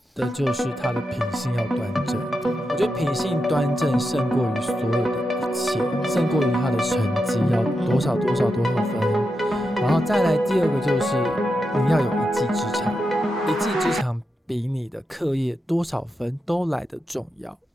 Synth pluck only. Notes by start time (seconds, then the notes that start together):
0.22 B3
0.47 D5
0.59 B3
0.84 D5
0.96 B3
1.21 D5
1.33 B3
1.58 D5
1.71 B3
1.96 D5
2.08 B3
2.33 D5
2.45 B3
2.70 D5
2.82 B3
3.07 D5
3.19 B3
3.44 D5
3.57 B3
3.81 D5
3.94 B3
4.19 D5
4.31 B3
4.56 D5
4.68 B3
4.93 D5
5.05 B3
5.30 D5
5.43 B3
5.67 D5
5.80 B3
6.04 D5
6.17 B3
6.42 D5
6.54 B3
6.79 D5
6.91 B3
7.16 D5
7.29 B3
7.53 B3
7.66 D4
7.91 B4
8.03 D4
8.28 B4
8.40 G#3
8.65 B4
8.77 G#3
9.02 B4
9.14 G#3
9.39 B4
9.52 G#3
9.77 B4
9.89 G#3
10.14 B4
10.26 G#3
10.51 B4
10.63 G#3
10.88 B4
11.00 G#3
11.25 B4
11.37 G#3
11.62 B4
11.75 G#3
12.00 B4
12.12 G#3
12.37 B4
12.49 G#3
12.74 B4
12.86 G#3
13.11 B4
13.24 G#3
13.48 B4
13.61 G#3
13.85 B4
13.98 G#3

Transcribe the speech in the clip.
的就是他的品性要端正，对。我觉得品性端正胜过于所有的一切，胜过于他的成绩要多少多少多少分，然后再来第二个就是你要有一技之长，一技之长比你的课业多少分都来得重要，